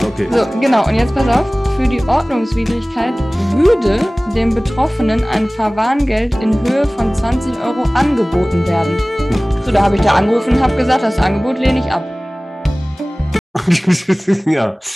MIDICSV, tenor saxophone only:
0, 0, Header, 1, 2, 480
1, 0, Start_track
1, 0, Tempo, 666667
1, 1433, Time_signature, 4, 2, 24, 8
1, 9641, End_track
2, 0, Start_track
2, 0, Title_t, "Tenor saxophone"
2, 0, Program_c, 0, 66
2, 693, Note_on_c, 0, 66, 67
2, 742, Note_on_c, 0, 67, 92
2, 753, Note_off_c, 0, 66, 0
2, 1459, Note_on_c, 0, 64, 76
2, 1470, Note_off_c, 0, 67, 0
2, 1926, Note_off_c, 0, 64, 0
2, 1937, Note_on_c, 0, 64, 76
2, 2413, Note_on_c, 0, 65, 86
2, 2424, Note_off_c, 0, 64, 0
2, 3135, Note_on_c, 0, 67, 75
2, 3146, Note_off_c, 0, 65, 0
2, 3364, Note_off_c, 0, 67, 0
2, 3380, Note_on_c, 0, 69, 88
2, 4298, Note_off_c, 0, 69, 0
2, 4573, Note_on_c, 0, 67, 89
2, 5293, Note_on_c, 0, 64, 85
2, 5304, Note_off_c, 0, 67, 0
2, 6009, Note_on_c, 0, 69, 109
2, 6020, Note_off_c, 0, 64, 0
2, 6735, Note_on_c, 0, 67, 89
2, 6746, Note_off_c, 0, 69, 0
2, 6976, Note_on_c, 0, 69, 96
2, 6987, Note_off_c, 0, 67, 0
2, 8644, Note_off_c, 0, 69, 0
2, 9616, Note_on_c, 0, 69, 93
2, 9641, Note_off_c, 0, 69, 0
2, 9641, End_track
0, 0, End_of_file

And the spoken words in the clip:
Okay. So, genau. Und jetzt pass auf. Für die Ordnungswidrigkeit würde dem Betroffenen ein Verwarngeld in Höhe von 20 Euro angeboten werden. So, da habe ich da angerufen und habe gesagt, das Angebot lehne ich ab. ja.